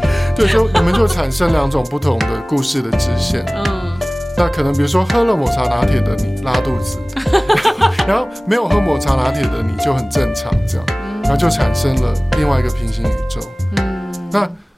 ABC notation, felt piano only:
X:1
M:4/4
L:1/16
Q:1/4=83
K:F
V:1 name="Felt piano"
d4 c4 c6 z2 | d3 e3 d2 c6 f f | d4 c4 c6 z2 | d3 e3 f2 d6 f f |
d4 c4 c6 z2 |]